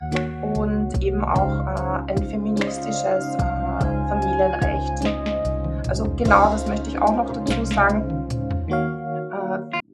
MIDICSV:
0, 0, Header, 1, 7, 480
1, 0, Start_track
1, 0, Tempo, 816327
1, 799, Time_signature, 6, 3, 24, 8
1, 5765, End_track
2, 0, Start_track
2, 0, Title_t, "Soft synth lead"
2, 0, Program_c, 0, 80
2, 0, Note_on_c, 0, 78, 118
2, 539, Note_off_c, 0, 78, 0
2, 1540, Note_on_c, 0, 77, 94
2, 2253, Note_on_c, 0, 80, 127
2, 2261, Note_off_c, 0, 77, 0
2, 2972, Note_on_c, 0, 75, 95
2, 2980, Note_off_c, 0, 80, 0
2, 3505, Note_off_c, 0, 75, 0
2, 5765, End_track
3, 0, Start_track
3, 0, Title_t, "Clean electric guitar"
3, 0, Program_c, 1, 27
3, 5722, Note_on_c, 1, 65, 71
3, 5765, Note_off_c, 1, 65, 0
3, 5765, End_track
4, 0, Start_track
4, 0, Title_t, "Analog synth pad"
4, 0, Program_c, 2, 89
4, 798, Note_on_c, 2, 61, 70
4, 798, Note_on_c, 2, 65, 82
4, 798, Note_on_c, 2, 72, 64
4, 799, Note_on_c, 2, 63, 63
4, 3654, Note_off_c, 2, 61, 0
4, 3655, Note_off_c, 2, 63, 0
4, 3655, Note_off_c, 2, 65, 0
4, 3655, Note_off_c, 2, 72, 0
4, 3668, Note_on_c, 2, 63, 61
4, 3669, Note_on_c, 2, 61, 72
4, 3669, Note_on_c, 2, 72, 62
4, 3671, Note_on_c, 2, 65, 71
4, 5099, Note_off_c, 2, 61, 0
4, 5099, Note_off_c, 2, 63, 0
4, 5099, Note_off_c, 2, 72, 0
4, 5100, Note_off_c, 2, 65, 0
4, 5765, End_track
5, 0, Start_track
5, 0, Title_t, "FM electric piano"
5, 0, Program_c, 3, 5
5, 0, Control_c, 3, 64, 127
5, 0, Note_on_c, 3, 51, 70
5, 0, Note_on_c, 3, 58, 67
5, 0, Note_on_c, 3, 66, 64
5, 0, Note_on_c, 3, 73, 58
5, 0, Note_on_c, 3, 78, 74
5, 69, Note_off_c, 3, 51, 0
5, 69, Note_on_c, 3, 51, 78
5, 75, Note_off_c, 3, 58, 0
5, 75, Note_on_c, 3, 58, 66
5, 82, Note_off_c, 3, 66, 0
5, 82, Note_on_c, 3, 66, 66
5, 89, Note_off_c, 3, 73, 0
5, 89, Note_on_c, 3, 73, 74
5, 96, Note_off_c, 3, 78, 0
5, 96, Note_on_c, 3, 78, 74
5, 731, Note_off_c, 3, 51, 0
5, 734, Note_off_c, 3, 58, 0
5, 738, Note_off_c, 3, 66, 0
5, 741, Note_off_c, 3, 73, 0
5, 745, Note_off_c, 3, 78, 0
5, 788, Note_on_c, 3, 49, 87
5, 793, Note_on_c, 3, 56, 76
5, 801, Note_on_c, 3, 63, 79
5, 807, Control_c, 3, 64, 0
5, 807, Note_on_c, 3, 72, 73
5, 815, Note_on_c, 3, 77, 95
5, 914, Control_c, 3, 64, 127
5, 1450, Note_off_c, 3, 49, 0
5, 1453, Note_off_c, 3, 56, 0
5, 1457, Note_off_c, 3, 63, 0
5, 1460, Note_off_c, 3, 72, 0
5, 1464, Note_off_c, 3, 77, 0
5, 1506, Note_on_c, 3, 61, 68
5, 1513, Note_on_c, 3, 56, 57
5, 1520, Note_on_c, 3, 63, 64
5, 1526, Note_on_c, 3, 72, 61
5, 1534, Note_on_c, 3, 74, 56
5, 1564, Note_off_c, 3, 74, 0
5, 1571, Note_on_c, 3, 75, 70
5, 2170, Note_off_c, 3, 61, 0
5, 2173, Note_off_c, 3, 56, 0
5, 2177, Note_off_c, 3, 63, 0
5, 2180, Note_off_c, 3, 72, 0
5, 2202, Note_off_c, 3, 75, 0
5, 2226, Note_on_c, 3, 49, 71
5, 2231, Note_on_c, 3, 56, 66
5, 2239, Note_on_c, 3, 63, 70
5, 2248, Note_on_c, 3, 72, 70
5, 2253, Note_on_c, 3, 77, 73
5, 2890, Note_off_c, 3, 49, 0
5, 2892, Note_off_c, 3, 56, 0
5, 2896, Note_off_c, 3, 63, 0
5, 2900, Note_off_c, 3, 72, 0
5, 2903, Note_off_c, 3, 77, 0
5, 2945, Note_on_c, 3, 61, 64
5, 2953, Note_on_c, 3, 56, 62
5, 2961, Note_on_c, 3, 63, 59
5, 2965, Note_on_c, 3, 72, 59
5, 2976, Note_on_c, 3, 75, 70
5, 3609, Note_off_c, 3, 61, 0
5, 3613, Note_off_c, 3, 56, 0
5, 3617, Note_off_c, 3, 63, 0
5, 3619, Note_off_c, 3, 72, 0
5, 3625, Note_off_c, 3, 75, 0
5, 3668, Note_on_c, 3, 49, 90
5, 3676, Note_on_c, 3, 56, 78
5, 3682, Note_on_c, 3, 63, 78
5, 3687, Control_c, 3, 64, 0
5, 3687, Note_on_c, 3, 72, 79
5, 3695, Note_on_c, 3, 77, 89
5, 3797, Control_c, 3, 64, 127
5, 4331, Note_off_c, 3, 49, 0
5, 4335, Note_off_c, 3, 56, 0
5, 4338, Note_off_c, 3, 63, 0
5, 4340, Note_off_c, 3, 72, 0
5, 4344, Note_off_c, 3, 77, 0
5, 4387, Note_on_c, 3, 61, 80
5, 4395, Note_on_c, 3, 56, 71
5, 4402, Note_on_c, 3, 63, 73
5, 4409, Note_on_c, 3, 72, 68
5, 4418, Note_on_c, 3, 77, 87
5, 5050, Note_off_c, 3, 61, 0
5, 5054, Note_off_c, 3, 56, 0
5, 5058, Note_off_c, 3, 63, 0
5, 5061, Note_off_c, 3, 72, 0
5, 5065, Note_off_c, 3, 77, 0
5, 5104, Note_on_c, 3, 51, 90
5, 5112, Note_on_c, 3, 58, 82
5, 5119, Note_on_c, 3, 66, 87
5, 5124, Note_on_c, 3, 73, 81
5, 5126, Control_c, 3, 64, 0
5, 5132, Note_on_c, 3, 77, 107
5, 5213, Control_c, 3, 64, 127
5, 5765, Note_off_c, 3, 51, 0
5, 5765, Note_off_c, 3, 58, 0
5, 5765, Note_off_c, 3, 66, 0
5, 5765, Note_off_c, 3, 73, 0
5, 5765, Note_off_c, 3, 77, 0
5, 5765, End_track
6, 0, Start_track
6, 0, Title_t, "Fingered electric bass"
6, 0, Program_c, 4, 33
6, 0, Note_on_c, 4, 39, 78
6, 294, Note_off_c, 4, 39, 0
6, 326, Note_on_c, 4, 37, 82
6, 538, Note_off_c, 4, 37, 0
6, 559, Note_on_c, 4, 36, 86
6, 775, Note_off_c, 4, 36, 0
6, 801, Note_on_c, 4, 37, 86
6, 1976, Note_off_c, 4, 37, 0
6, 1996, Note_on_c, 4, 36, 81
6, 2214, Note_off_c, 4, 36, 0
6, 2241, Note_on_c, 4, 37, 99
6, 2696, Note_off_c, 4, 37, 0
6, 2717, Note_on_c, 4, 37, 94
6, 3174, Note_off_c, 4, 37, 0
6, 3202, Note_on_c, 4, 36, 99
6, 3417, Note_off_c, 4, 36, 0
6, 3443, Note_on_c, 4, 36, 81
6, 3657, Note_off_c, 4, 36, 0
6, 3681, Note_on_c, 4, 37, 87
6, 4376, Note_off_c, 4, 37, 0
6, 4403, Note_on_c, 4, 36, 91
6, 4884, Note_off_c, 4, 36, 0
6, 4884, Note_on_c, 4, 38, 84
6, 5098, Note_off_c, 4, 38, 0
6, 5765, End_track
7, 0, Start_track
7, 0, Title_t, "Drums"
7, 72, Note_on_c, 9, 42, 68
7, 97, Note_on_c, 9, 26, 100
7, 131, Note_off_c, 9, 42, 0
7, 155, Note_off_c, 9, 26, 0
7, 323, Note_on_c, 9, 42, 51
7, 382, Note_off_c, 9, 42, 0
7, 554, Note_on_c, 9, 36, 68
7, 557, Note_on_c, 9, 42, 60
7, 613, Note_off_c, 9, 36, 0
7, 615, Note_off_c, 9, 42, 0
7, 798, Note_on_c, 9, 42, 60
7, 799, Note_on_c, 9, 36, 98
7, 856, Note_off_c, 9, 42, 0
7, 857, Note_off_c, 9, 36, 0
7, 1040, Note_on_c, 9, 42, 47
7, 1099, Note_off_c, 9, 42, 0
7, 1275, Note_on_c, 9, 36, 88
7, 1276, Note_on_c, 9, 42, 63
7, 1333, Note_off_c, 9, 36, 0
7, 1335, Note_off_c, 9, 42, 0
7, 1512, Note_on_c, 9, 42, 69
7, 1536, Note_on_c, 9, 26, 103
7, 1571, Note_off_c, 9, 42, 0
7, 1595, Note_off_c, 9, 26, 0
7, 1762, Note_on_c, 9, 42, 46
7, 1821, Note_off_c, 9, 42, 0
7, 1994, Note_on_c, 9, 36, 77
7, 1996, Note_on_c, 9, 42, 66
7, 2053, Note_off_c, 9, 36, 0
7, 2055, Note_off_c, 9, 42, 0
7, 2238, Note_on_c, 9, 36, 91
7, 2238, Note_on_c, 9, 42, 63
7, 2297, Note_off_c, 9, 36, 0
7, 2297, Note_off_c, 9, 42, 0
7, 2480, Note_on_c, 9, 42, 51
7, 2539, Note_off_c, 9, 42, 0
7, 2714, Note_on_c, 9, 36, 90
7, 2716, Note_on_c, 9, 42, 62
7, 2773, Note_off_c, 9, 36, 0
7, 2775, Note_off_c, 9, 42, 0
7, 2950, Note_on_c, 9, 42, 79
7, 2971, Note_on_c, 9, 38, 58
7, 3009, Note_off_c, 9, 42, 0
7, 3030, Note_off_c, 9, 38, 0
7, 3092, Note_on_c, 9, 38, 52
7, 3151, Note_off_c, 9, 38, 0
7, 3202, Note_on_c, 9, 42, 49
7, 3261, Note_off_c, 9, 42, 0
7, 3318, Note_on_c, 9, 47, 66
7, 3376, Note_off_c, 9, 47, 0
7, 3435, Note_on_c, 9, 42, 68
7, 3437, Note_on_c, 9, 45, 79
7, 3494, Note_off_c, 9, 42, 0
7, 3496, Note_off_c, 9, 45, 0
7, 3558, Note_on_c, 9, 43, 83
7, 3617, Note_off_c, 9, 43, 0
7, 3675, Note_on_c, 9, 49, 87
7, 3677, Note_on_c, 9, 42, 63
7, 3678, Note_on_c, 9, 36, 97
7, 3734, Note_off_c, 9, 49, 0
7, 3736, Note_off_c, 9, 42, 0
7, 3737, Note_off_c, 9, 36, 0
7, 3918, Note_on_c, 9, 42, 47
7, 3977, Note_off_c, 9, 42, 0
7, 4158, Note_on_c, 9, 42, 63
7, 4217, Note_off_c, 9, 42, 0
7, 4393, Note_on_c, 9, 42, 83
7, 4414, Note_on_c, 9, 38, 59
7, 4452, Note_off_c, 9, 42, 0
7, 4473, Note_off_c, 9, 38, 0
7, 4534, Note_on_c, 9, 38, 53
7, 4592, Note_off_c, 9, 38, 0
7, 4640, Note_on_c, 9, 48, 75
7, 4643, Note_on_c, 9, 42, 53
7, 4699, Note_off_c, 9, 48, 0
7, 4702, Note_off_c, 9, 42, 0
7, 4762, Note_on_c, 9, 47, 72
7, 4821, Note_off_c, 9, 47, 0
7, 4881, Note_on_c, 9, 42, 71
7, 4883, Note_on_c, 9, 45, 90
7, 4940, Note_off_c, 9, 42, 0
7, 4942, Note_off_c, 9, 45, 0
7, 5000, Note_on_c, 9, 43, 97
7, 5059, Note_off_c, 9, 43, 0
7, 5765, End_track
0, 0, End_of_file